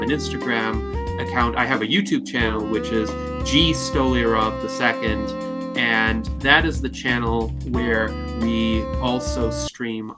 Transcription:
0.00 0.33 D#2 medium
0.00 1.69 G3 medium
0.00 1.69 C4 medium
0.00 1.70 C#4 medium
0.00 1.71 F4 medium
0.00 0.10 A#4 loud
0.07 0.96 G4 medium
0.07 closed hi-hat medium
0.27 closed hi-hat soft
0.41 cross-stick loud
0.41 closed hi-hat medium
0.60 cross-stick soft
0.60 closed hi-hat medium
0.73 kick medium
0.73 closed hi-hat medium
0.93 1.61 A#4 medium
0.93 kick medium
0.93 closed hi-hat soft
1.07 1.36 F2 medium
1.07 closed hi-hat medium
1.26 closed hi-hat soft
1.40 kick medium
1.40 closed hi-hat medium
1.59 closed hi-hat soft
1.73 2.40 G3 medium
1.73 2.40 C4 medium
1.73 2.41 C#4 medium
1.73 2.41 D#4 medium
1.73 cross-stick loud
1.73 closed hi-hat medium
1.93 closed hi-hat soft
2.06 closed hi-hat medium
2.26 closed hi-hat soft
2.38 3.56 D2 loud
2.38 5.02 F3 medium
2.38 5.03 A3 medium
2.38 2.63 A3 medium
2.38 5.04 D4 medium
2.38 kick loud
2.38 closed hi-hat medium
2.43 5.04 E4 medium
2.59 2.75 C4 medium
2.59 closed hi-hat soft
2.74 3.44 B3 loud
2.74 closed hi-hat medium
2.94 closed hi-hat soft
3.07 cross-stick loud
3.07 closed hi-hat medium
3.26 closed hi-hat soft
3.40 7.08 C4 loud
3.40 kick medium
3.40 closed hi-hat medium
3.60 3.72 C2 medium
3.60 kick medium
3.60 closed hi-hat soft
3.74 closed hi-hat medium
3.93 kick medium
3.93 closed hi-hat soft
4.07 4.54 B1 medium
4.07 kick medium
4.07 closed hi-hat medium
4.27 closed hi-hat medium
4.41 cross-stick loud
4.41 closed hi-hat medium
4.60 closed hi-hat soft
4.74 closed hi-hat medium
4.93 closed hi-hat soft
5.05 5.14 E3 medium
5.05 7.70 A3 medium
5.05 7.70 C4 medium
5.05 kick loud
5.05 closed hi-hat medium
5.10 7.70 F3 medium
5.10 7.71 D4 medium
5.27 closed hi-hat soft
5.41 closed hi-hat medium
5.61 closed hi-hat medium
5.75 cross-stick loud
5.75 closed hi-hat medium
5.94 cross-stick soft
5.94 closed hi-hat medium
6.07 kick medium
6.07 closed hi-hat medium
6.27 kick medium
6.27 closed hi-hat soft
6.40 6.70 A1 medium
6.40 closed hi-hat medium
6.60 kick medium
6.60 closed hi-hat soft
6.75 kick medium
6.75 closed hi-hat medium
6.93 closed hi-hat soft
7.08 7.37 B1 medium
7.08 cross-stick loud
7.08 closed hi-hat medium
7.27 kick medium
7.27 closed hi-hat soft
7.41 7.70 C2 medium
7.41 closed hi-hat medium
7.60 closed hi-hat soft
7.72 8.89 D2 loud
7.72 9.68 F3 medium
7.72 9.68 A3 medium
7.72 9.68 D4 medium
7.72 kick loud
7.72 closed hi-hat medium
7.76 7.97 A3 medium
7.76 9.68 E4 medium
7.93 8.11 C4 medium
7.93 closed hi-hat soft
8.08 8.45 B3 medium
8.08 closed hi-hat medium
8.28 closed hi-hat soft
8.41 9.12 C4 medium
8.41 cross-stick loud
8.41 closed hi-hat medium
8.60 closed hi-hat medium
8.74 kick medium
8.74 closed hi-hat medium
8.94 9.06 C2 medium
8.94 kick medium
8.94 closed hi-hat soft
9.07 9.68 D4 medium
9.07 closed hi-hat medium
9.27 kick medium
9.27 closed hi-hat soft
9.41 9.68 B1 medium
9.41 kick medium
9.41 closed hi-hat medium
9.60 closed hi-hat soft

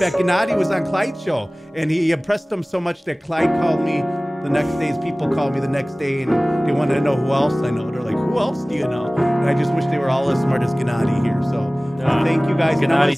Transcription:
0.00 0.53 G#4 medium
0.00 0.15 A#4 medium
0.14 0.51 C#5 loud
0.50 1.02 D#3 medium
0.50 1.02 G3 soft
0.50 1.02 C#4 medium
0.50 2.63 D#5 medium
3.38 4.20 D#3 loud
3.38 4.21 F#3 loud
3.38 4.21 A#3 loud
3.38 4.22 C#4 loud
3.43 4.22 F4 loud
4.47 5.04 D#3 medium
4.47 5.05 F#3 medium
4.47 5.05 A#3 medium
4.47 5.06 C#4 medium
4.52 5.07 F4 medium
5.20 6.01 D#3 medium
5.20 6.02 F#3 medium
5.20 6.02 A#3 medium
5.20 6.03 C#4 medium
5.24 5.30 G4 medium
5.31 6.07 G#4 medium
6.27 6.68 D#3 loud
6.27 6.69 F#3 loud
6.27 6.70 A3 loud
6.27 6.70 B3 loud
6.31 6.71 F4 loud
6.85 7.25 D#3 medium
6.85 7.26 F#3 medium
6.85 7.26 A3 medium
6.85 7.27 B3 medium
6.90 7.27 G#4 medium
7.36 7.93 D#3 medium
7.36 7.94 F#3 medium
7.36 7.94 A3 medium
7.36 7.95 B3 medium
7.41 7.96 F#4 medium
8.09 8.66 D#3 medium
8.09 8.66 F#3 medium
8.09 8.67 A3 medium
8.09 8.68 B3 medium
8.13 8.48 D#4 medium
8.68 8.82 D#4 soft
8.68 8.82 B4 medium
8.82 9.03 F#4 medium
8.82 9.03 D#5 medium
9.04 9.39 A4 medium
9.04 9.38 F5 medium
9.17 9.99 C#3 loud
9.17 9.99 F3 loud
9.17 10.00 G#3 loud
9.17 10.00 A#3 loud
9.21 10.01 F4 loud
10.25 10.33 C3 medium
10.25 10.83 F3 medium
10.25 10.83 G#3 medium
10.25 10.84 A#3 medium
10.29 10.86 C#3 medium
10.29 10.85 G#4 medium
10.98 11.06 B2 medium
10.98 11.80 F3 medium
10.98 11.81 G#3 medium
10.98 11.81 A#3 medium
11.02 11.83 C#3 medium
11.02 11.82 G#4 medium
12.05 12.47 C#3 loud
12.05 12.47 E3 medium
12.05 12.48 G3 loud
12.05 12.49 A#3 medium
12.10 12.49 D#4 loud
12.64 13.04 C#3 medium
12.64 13.04 E3 medium
12.64 13.05 G3 medium
12.64 13.05 A#3 medium
12.69 13.06 D#4 medium

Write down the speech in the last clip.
fact, Gennady was on Clyde's show and he impressed him so much that Clyde called me the next day's people called me the next day and they wanted to know who else I know. They're like, who else do you know? And I just wish they were all as smart as Gennady here. So uh, uh, thank you guys. and I want to